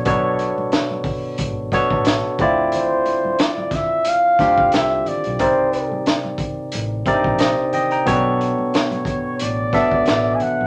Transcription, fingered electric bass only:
0.07 B1
1.40 G#1
1.92 A1
2.40 D2
4.40 D2
4.75 C2
5.27 B1
5.41 C2
6.75 A1
7.26 A#1
8.08 B1
9.42 A1
9.92 C#2
10.08 A1
10.61 A#1

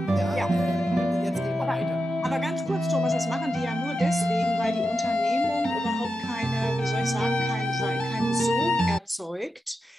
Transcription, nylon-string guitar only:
0.07 G2 D5
0.17 E5
0.26 D5
0.33 E5
0.42 D5
0.49 F3 B3 E5
0.58 D5
0.68 E5
0.78 D5
0.87 F3 E5
0.91 B3
0.97 B4 D5
1.35 C3 G4 C5
1.81 E3 C4
2.24 E3 C4
2.68 E3 C4
3.10 E3 C4
3.54 E3 C4
4.00 F3
4.21 A4
4.42 C4
4.63 A3
4.83 A4
5.04 C4
5.44 A4
5.65 C4
5.85 A3
6.04 A4
6.23 C4
6.43 C3
6.62 A#4
6.82 E4
7.01 A#3
7.19 A#4
7.39 E4
7.79 A#4
7.99 E4
8.20 A#3
8.39 A#4
8.60 E4
8.78 F2

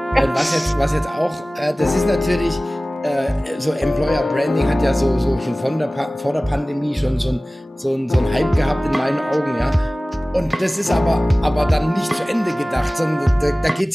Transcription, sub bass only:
0.11 G#1
0.65 G#1
1.83 F1
3.27 G#1
3.81 F1
4.60 A#1
6.42 G#1
6.96 G#1
8.14 F1
9.59 G#1
10.13 F1
10.91 A#1
12.75 G#1
13.27 G#1

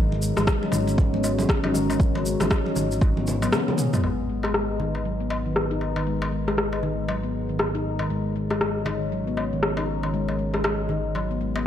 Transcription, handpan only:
0.23 G#3
0.37 G#3
0.48 G#3
0.74 D#4
0.99 F#3
1.14 B3
1.39 D#3
1.65 D#4
1.90 D#3
2.01 G#3
2.26 G#3
2.41 G#3
2.51 G#3
2.77 D#4
3.02 F#3
3.18 B3
3.43 B3
3.68 G#4
3.94 B3
4.04 G#3
4.30 G#3
4.44 G#3
4.55 G#3
4.80 D#4
5.05 F#3
5.20 B3
5.46 D#3
5.71 D#4
5.96 D#3
6.07 G#3
6.32 G#3
6.48 G#3
6.57 G#3
6.83 D#4
7.08 F#3
7.23 B3
7.49 D#3
7.75 D#4
8.00 D#3
8.10 G#3
8.36 G#3
8.51 G#3
8.61 G#3
8.87 D#4
9.12 F#3
9.27 B3
9.53 D#3
9.78 D#4
10.04 D#3
10.14 G#3
10.39 G#3
10.54 G#3
10.65 G#3
10.90 D#4
11.15 F#3
11.31 B3
11.41 G#3
11.56 B3

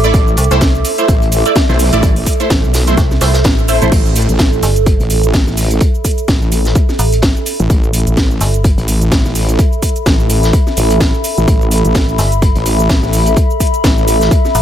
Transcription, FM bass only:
Already playing: A1
0.38 C2
0.51 C2
2.97 C2
3.21 C2
3.45 A1
4.63 G1
6.99 A1
8.41 G1
12.19 G1
14.55 A1

